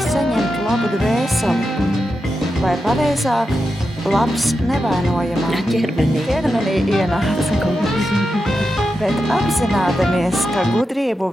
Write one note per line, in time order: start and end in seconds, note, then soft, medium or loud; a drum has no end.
0.05 0.60 A#1 loud
0.05 0.25 D#3 medium
0.05 0.31 F3 loud
0.05 0.25 G#3 medium
0.05 0.25 C4 medium
0.05 0.35 D#4 loud
0.05 0.39 D#4 medium
0.05 0.25 F4 medium
0.05 kick loud
0.05 ride bell medium
0.05 low conga medium
0.05 claves medium
0.05 shekere medium
0.34 0.63 D3 medium
0.34 0.56 D#3 medium
0.34 0.56 G#3 medium
0.34 0.57 C4 medium
0.34 0.98 F4 loud
0.34 0.57 F4 medium
0.34 snare medium
0.34 ride bell medium
0.34 high conga medium
0.34 shekere soft
0.38 1.00 F4 medium
0.54 claves medium
0.68 0.83 A#2 medium
0.68 0.94 D#3 loud
0.68 snare soft
0.68 ride bell medium
0.68 shekere loud
0.84 1.00 G#3 soft
0.84 1.00 C4 soft
0.84 0.99 F4 soft
0.98 1.14 D#2 medium
0.98 1.25 C3 medium
0.98 1.19 D#3 medium
0.98 1.20 G#3 medium
0.98 2.20 C4 loud
0.98 1.20 C4 medium
0.98 2.21 C4 medium
0.98 1.20 F4 medium
0.98 kick medium
0.98 open hi-hat medium
0.98 high conga medium
0.98 claves medium
0.98 shekere soft
1.16 ride bell medium
1.16 low conga medium
1.30 1.45 A#1 loud
1.30 1.56 F3 medium
1.30 kick medium
1.30 ride bell medium
1.30 shekere loud
1.47 1.60 A#2 medium
1.47 snare soft
1.47 low conga medium
1.61 1.79 D#3 medium
1.61 1.88 D#3 medium
1.61 1.78 G#3 medium
1.61 1.77 C4 medium
1.61 1.79 F4 medium
1.61 muted fingered electric bass stroke soft
1.61 snare soft
1.61 ride bell medium
1.61 claves medium
1.61 shekere soft
1.77 2.05 G2 medium
1.77 1.97 G#3 soft
1.77 1.96 C4 medium
1.77 kick medium
1.77 snare soft
1.77 high conga loud
1.93 2.19 D3 medium
1.93 ride bell medium
1.93 shekere medium
2.09 kick medium
2.09 high conga medium
2.24 2.43 D#3 medium
2.24 2.49 D#3 medium
2.24 2.44 G#3 medium
2.24 2.44 C4 medium
2.24 2.44 F4 medium
2.24 muted fingered electric bass stroke soft
2.24 kick medium
2.24 open hi-hat medium
2.24 claves medium
2.24 shekere soft
2.41 2.54 F2 loud
2.41 snare medium
2.41 ride bell medium
2.55 2.70 F1 medium
2.55 2.75 D#3 medium
2.55 2.81 F3 medium
2.55 2.75 G#3 medium
2.55 2.75 C4 loud
2.55 2.75 G4 medium
2.55 kick loud
2.55 ride bell medium
2.55 low conga medium
2.55 claves medium
2.55 shekere medium
2.72 snare soft
2.86 3.14 F1 loud
2.86 3.12 D3 medium
2.86 3.06 D#3 medium
2.86 3.06 G#3 medium
2.86 3.06 C4 medium
2.86 3.06 G4 medium
2.86 snare medium
2.86 ride bell medium
2.86 high conga loud
2.86 shekere soft
3.03 snare soft
3.03 ride bell medium
3.03 claves medium
3.18 3.43 D#3 medium
3.18 ride bell medium
3.18 shekere medium
3.47 4.03 G#1 medium
3.47 3.74 C3 medium
3.47 3.67 D#3 medium
3.47 3.68 G#3 medium
3.47 3.68 C4 medium
3.47 3.68 G4 medium
3.47 kick medium
3.47 snare soft
3.47 open hi-hat medium
3.47 high conga medium
3.47 claves medium
3.47 shekere soft
3.66 ride bell soft
3.79 4.06 F3 medium
3.79 kick medium
3.79 ride bell soft
3.79 shekere loud
3.97 snare soft
3.97 low conga medium
4.09 4.39 D#2 loud
4.09 4.29 D#3 medium
4.09 4.37 D#3 medium
4.09 4.30 G#3 medium
4.09 4.30 C4 medium
4.09 4.30 G4 medium
4.09 ride bell medium
4.09 claves medium
4.09 shekere soft
4.27 snare soft
4.27 ride bell medium
4.27 high conga loud
4.43 4.58 D#2 loud
4.43 4.68 D3 medium
4.43 ride bell medium
4.43 shekere medium
4.59 4.71 F2 medium
4.59 kick medium
4.59 high conga medium
4.72 4.92 D#3 medium
4.72 4.99 D#3 medium
4.72 4.92 G#3 medium
4.72 4.92 C4 medium
4.72 4.92 G4 medium
4.72 kick medium
4.72 ride bell medium
4.72 high conga medium
4.72 claves medium
4.72 shekere soft
4.90 5.02 F1 medium
4.90 snare medium
5.03 5.58 A#1 loud
5.03 5.23 D#3 medium
5.03 5.30 F3 medium
5.03 5.23 G#3 medium
5.03 5.23 C4 medium
5.03 muted clean electric guitar stroke loud
5.03 kick loud
5.03 ride bell medium
5.03 low conga medium
5.03 claves medium
5.03 shekere medium
5.34 5.61 D3 medium
5.34 5.54 D#3 medium
5.34 5.54 G#3 medium
5.34 5.55 C4 medium
5.34 5.55 F4 medium
5.34 snare medium
5.34 ride bell medium
5.34 high conga loud
5.34 shekere soft
5.53 snare soft
5.53 high conga medium
5.53 claves medium
5.66 5.81 A#2 medium
5.66 5.92 D#3 medium
5.66 ride bell medium
5.66 shekere medium
5.82 5.96 G#3 medium
5.82 5.96 C4 medium
5.82 5.96 F4 medium
5.82 high conga medium
5.96 6.12 D#2 medium
5.96 6.23 C3 medium
5.96 6.16 D#3 medium
5.96 6.17 G#3 medium
5.96 6.17 C4 medium
5.96 6.17 F4 medium
5.96 kick medium
5.96 open hi-hat medium
5.96 high conga medium
5.96 claves medium
5.96 shekere soft
6.16 snare soft
6.16 ride bell soft
6.29 6.44 A#1 loud
6.29 6.55 F3 medium
6.29 kick medium
6.29 ride bell soft
6.29 shekere loud
6.44 6.57 A#2 medium
6.44 snare soft
6.44 low conga medium
6.59 6.84 D#3 medium
6.59 6.76 D#3 medium
6.59 6.76 G#3 medium
6.59 6.75 C4 medium
6.59 6.75 F4 medium
6.59 muted fingered electric bass stroke soft
6.59 snare soft
6.59 ride bell medium
6.59 high conga loud
6.59 claves medium
6.59 shekere soft
6.76 7.04 G2 medium
6.76 6.95 G#3 soft
6.76 6.94 C4 soft
6.76 6.94 F4 medium
6.76 kick medium
6.76 snare soft
6.82 high conga medium
6.91 7.16 D3 medium
6.91 7.00 G4 loud
6.91 ride bell medium
6.91 low conga medium
6.91 shekere medium
6.95 7.02 G4 medium
7.01 low conga loud
7.08 7.24 F4 loud
7.08 7.27 F4 medium
7.08 kick medium
7.12 low conga medium
7.21 7.41 D#3 medium
7.21 7.48 D#3 medium
7.21 7.41 G#3 medium
7.21 7.42 C4 medium
7.21 7.84 D#4 loud
7.21 7.42 F4 medium
7.21 muted fingered electric bass stroke soft
7.21 kick medium
7.21 open hi-hat medium
7.21 low conga medium
7.21 claves medium
7.21 shekere soft
7.26 7.86 D#4 medium
7.31 low conga medium
7.38 7.51 G1 medium
7.38 snare medium
7.38 ride bell medium
7.38 low conga loud
7.51 7.68 F1 medium
7.51 7.72 D#3 medium
7.51 7.78 F3 medium
7.51 7.72 G#3 medium
7.51 7.73 C4 medium
7.51 7.73 G4 medium
7.51 kick loud
7.51 ride bell medium
7.51 low conga medium
7.51 claves medium
7.51 shekere medium
7.82 8.11 F1 medium
7.82 8.10 D3 medium
7.82 8.04 D#3 medium
7.82 8.04 G#3 medium
7.82 8.04 C4 medium
7.82 8.35 A#4 loud
7.82 muted clean electric guitar stroke medium
7.82 snare medium
7.82 ride bell medium
7.82 high conga loud
7.82 shekere soft
7.87 8.35 A#4 medium
7.99 ride bell medium
7.99 high conga medium
7.99 claves medium
8.14 8.41 D#3 medium
8.14 ride bell medium
8.14 shekere medium
8.31 8.47 G#4 loud
8.31 8.50 G#4 medium
8.31 high conga medium
8.45 9.00 G#1 medium
8.45 8.72 C3 medium
8.45 8.65 D#3 medium
8.45 8.66 G#3 medium
8.45 8.66 G4 medium
8.45 8.77 C5 loud
8.45 8.78 C5 medium
8.45 kick medium
8.45 open hi-hat medium
8.45 high conga medium
8.45 claves medium
8.45 shekere soft
8.63 ride bell medium
8.63 low conga medium
8.76 9.03 F3 medium
8.76 8.91 G#4 loud
8.76 8.92 G#4 medium
8.76 kick medium
8.76 ride bell medium
8.76 shekere medium
8.93 low conga medium
9.08 9.35 D#2 loud
9.08 9.28 D#3 medium
9.08 9.34 D#3 medium
9.08 9.28 G#3 medium
9.08 9.28 C4 medium
9.08 9.28 G4 medium
9.08 9.98 G#4 loud
9.08 9.99 G#4 loud
9.08 snare soft
9.08 ride bell medium
9.08 claves medium
9.08 shekere soft
9.24 ride bell medium
9.24 high conga loud
9.39 9.54 D#2 loud
9.39 9.65 D3 medium
9.39 ride bell medium
9.39 shekere medium
9.54 9.69 F2 medium
9.54 kick medium
9.54 high conga medium
9.69 9.96 D#3 medium
9.69 9.90 D#3 medium
9.69 9.90 G#3 medium
9.69 9.90 C4 medium
9.69 kick medium
9.69 ride bell medium
9.69 high conga medium
9.69 claves medium
9.69 shekere soft
9.87 10.00 F1 medium
9.87 snare medium
10.01 10.55 A#1 loud
10.01 10.21 D#3 medium
10.01 10.27 F3 medium
10.01 10.21 C4 medium
10.01 10.21 F4 medium
10.01 10.16 F4 loud
10.01 10.16 F4 medium
10.01 muted clean electric guitar stroke medium
10.01 kick loud
10.01 ride bell medium
10.01 low conga medium
10.01 claves medium
10.01 shekere medium
10.32 10.58 D3 medium
10.32 10.52 D#3 medium
10.32 10.52 G#3 medium
10.32 10.52 C4 medium
10.32 10.53 F4 medium
10.32 10.82 G#4 medium
10.32 10.82 G#4 loud
10.32 snare medium
10.32 ride bell soft
10.32 high conga loud
10.32 shekere soft
10.49 snare soft
10.49 high conga medium
10.49 claves medium
10.63 10.78 A#2 medium
10.63 10.82 D#3 medium
10.63 ride bell medium
10.63 shekere medium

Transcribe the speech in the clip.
saņemt labu dvēseli, vai pareizāk, labs nevainojamā. Jā, ķermenī ķermenī ienāca. Kungs. Bet apzināmies, ka gudrību